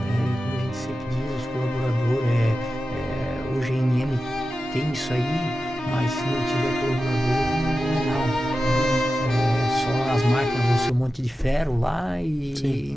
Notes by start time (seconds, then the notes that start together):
Already playing: G2 B3 G4
0.00 D5
0.09 D#5
0.18 D5
0.26 D#5
0.34 D5
0.67 C3 D#4 G4 C5
1.11 D#4 G4
1.97 C3
2.39 D#4 G4
3.25 C3
3.66 D#4 G4
4.08 G4 G5
4.50 C3 F4 F5
4.94 D#4 F4 F5
5.77 C3 D#4 D#5
6.17 F4 F5
6.97 D#4 G4 G5
7.76 G#4 G#5
8.14 A#4 A#5
8.53 C5 C6
9.29 D#4 G4 G5
10.08 G#4 G#5
10.46 B2 F4 G4 G5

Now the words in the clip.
É, como a gente sempre diz, os colaboradores, é, é, o GNM tem isso aí, mas se não tiver colaborador, não, não é nada. Né? Uhum. É, só as máquinas vão ser um monte de ferro lá e Sim.